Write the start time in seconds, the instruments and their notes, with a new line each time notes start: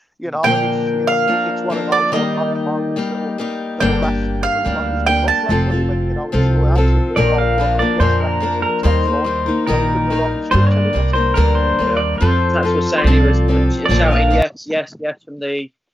0.43 steel-string acoustic guitar A#2 D3 F3 A#3 D4, mandolin G5
0.48 steel-string acoustic guitar A#4
1.07 mandolin F5
1.27 steel-string acoustic guitar F3 A#3 D4 A#4
1.70 steel-string acoustic guitar F3 A#3 D4 A#4
1.92 mandolin D5
2.12 steel-string acoustic guitar D#3 G3 A#3 D#4, mandolin D#5
2.16 steel-string acoustic guitar G4
2.96 steel-string acoustic guitar G3 A#3 D#4 G4
3.38 steel-string acoustic guitar G3 A#3 D#4 G4
3.80 upright bass G1, steel-string acoustic guitar G2 D3 G3 A#3 D4 G4, mandolin G5
4.02 steel-string acoustic guitar G3 A#3 D4 G4
4.43 mandolin F5
4.65 upright bass D2, steel-string acoustic guitar G3 A#3 D4 G4
5.07 steel-string acoustic guitar G3 A#3 D4 G4, mandolin G5
5.28 mandolin A5
5.49 upright bass F1, steel-string acoustic guitar F3 C4 F4 A4
5.70 steel-string acoustic guitar C4 F4 A4
6.32 upright bass C2, steel-string acoustic guitar F3 C4 F4 A4
6.75 steel-string acoustic guitar F3 C4 F4 A4
7.16 upright bass A#1, steel-string acoustic guitar A#2 D3 F3 A#3 D4 A#4, pedal steel guitar D5
7.38 pedal steel guitar F5
7.58 steel-string acoustic guitar F3 A#3 D4 A#4
7.79 steel-string acoustic guitar F3 A#3 D4 A#4, pedal steel guitar D5
8.00 upright bass F2, steel-string acoustic guitar A#2 D3 F3 A#3 D4 A#4, pedal steel guitar C5
8.20 pedal steel guitar A#4
8.40 steel-string acoustic guitar F3 A#3 D4 A#4
8.62 pedal steel guitar A#4
8.83 upright bass D#2, steel-string acoustic guitar D#3 G3 A#3 D#4 A#4, pedal steel guitar C5
9.05 steel-string acoustic guitar A#3 D#4 A#4
9.24 steel-string acoustic guitar G3 A#3 D#4 A#4
9.46 steel-string acoustic guitar A#3 D#4 A#4
9.67 upright bass A#1, steel-string acoustic guitar D#3 G3 A#3 D#4 A#4, pedal steel guitar A#4
10.10 steel-string acoustic guitar G3 A#3 D#4 A#4
10.51 steel-string acoustic guitar G2 D3 G3 A#3 D4 A#4, upright bass G2, pedal steel guitar C5
10.67 pedal steel guitar C#5
10.71 pedal steel guitar D5
10.93 upright bass C2, steel-string acoustic guitar G3 A#3 D4 A#4
11.13 steel-string acoustic guitar A#3 D4 A#4, pedal steel guitar C5
11.18 steel-string acoustic guitar G3
11.34 upright bass D2, steel-string acoustic guitar G2 D3 G3 A#3 D4 A#4, pedal steel guitar A#4
11.55 pedal steel guitar C5
11.79 upright bass D#2, steel-string acoustic guitar G3 A#3 D4 A#4
11.97 pedal steel guitar D5
12.18 upright bass F2, steel-string acoustic guitar F3 C4 A4, pedal steel guitar C5
12.22 steel-string acoustic guitar F4
12.63 steel-string acoustic guitar F3 C4 F4 A4
12.98 pedal steel guitar C5 D5
13.04 upright bass C2, steel-string acoustic guitar F3 C4 F4 A4
13.48 steel-string acoustic guitar F3 C4 F4 A4
13.86 upright bass A#1, pedal steel guitar D5
13.90 steel-string acoustic guitar A#2 D3 F3 A#3 D4 A#4
14.07 steel-string acoustic guitar D4 A#4, pedal steel guitar F5
14.13 steel-string acoustic guitar F3 A#3
14.31 steel-string acoustic guitar F3 A#3 D4 A#4